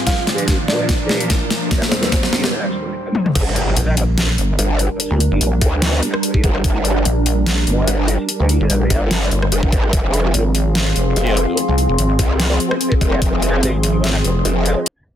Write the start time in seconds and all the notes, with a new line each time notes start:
Already playing: F3 C4 G#4 F5 G#5, riser
0.07 A#2 D4 F4 F5, kick, snare, closed hi-hat
0.22 A#4
0.27 A#5, snare, closed hi-hat
0.38 closed hi-hat
0.48 kick, snare, closed hi-hat
0.68 D4 D5, snare
0.89 kick, snare, closed hi-hat
1.09 snare
1.20 closed hi-hat
1.30 kick, snare, closed hi-hat
1.50 snare, closed hi-hat
1.71 D#2 G3 D#4, kick, snare, closed hi-hat
1.82 snare
1.92 C4 C5, snare, closed hi-hat
2.03 snare, closed hi-hat
2.12 kick, snare, closed hi-hat
2.23 snare
2.33 snare
2.44 snare
3.15 high tom
3.26 mid tom
3.35 G1 G3 D4 A#4, kick, closed hi-hat, crash, impact
3.56 closed hi-hat
3.77 A#1, closed hi-hat
3.97 open hi-hat
4.18 snare, closed hi-hat
4.38 G1, closed hi-hat
4.59 G1, closed hi-hat
4.79 closed hi-hat
5.00 closed hi-hat
5.11 D2
5.20 closed hi-hat
5.31 G1
5.41 A#1, closed hi-hat
5.61 D2, kick, open hi-hat
5.82 snare, closed hi-hat
6.03 closed hi-hat
6.14 cross-stick
6.23 closed hi-hat
6.34 kick
6.44 G1, kick, closed hi-hat
6.55 cross-stick
6.64 G1, kick, closed hi-hat
6.85 closed hi-hat
7.05 A#1, closed hi-hat
7.26 open hi-hat
7.46 snare, closed hi-hat
7.67 G1, closed hi-hat
7.88 G1, closed hi-hat
8.08 closed hi-hat
8.29 closed hi-hat
8.40 D2
8.49 closed hi-hat
8.60 G1
8.70 A#1, closed hi-hat
8.90 G1, kick, open hi-hat
9.11 snare, closed hi-hat
9.31 G1, closed hi-hat
9.42 cross-stick
9.52 F1, closed hi-hat
9.63 G1, kick
9.72 G#1, kick, closed hi-hat
9.83 cross-stick
9.93 F1 F3 C4 G#4, kick, closed hi-hat
10.03 G#4 C6
10.08 F5
10.14 closed hi-hat
10.34 G#1, closed hi-hat
10.55 open hi-hat
10.75 snare, closed hi-hat
10.96 F1, closed hi-hat
11.16 F1, closed hi-hat
11.37 closed hi-hat
11.57 closed hi-hat
11.68 C2
11.78 closed hi-hat
11.89 F1
11.98 G#1, closed hi-hat
12.19 C2, kick, open hi-hat
12.40 snare, closed hi-hat
12.60 closed hi-hat
12.71 cross-stick
12.81 closed hi-hat
12.92 kick
13.01 F1, kick, closed hi-hat
13.12 cross-stick
13.22 F1, kick, closed hi-hat
13.42 closed hi-hat
13.63 G#1, closed hi-hat
13.83 D#5, open hi-hat
14.04 snare, closed hi-hat
14.24 F1, closed hi-hat
14.45 F1, closed hi-hat
14.66 closed hi-hat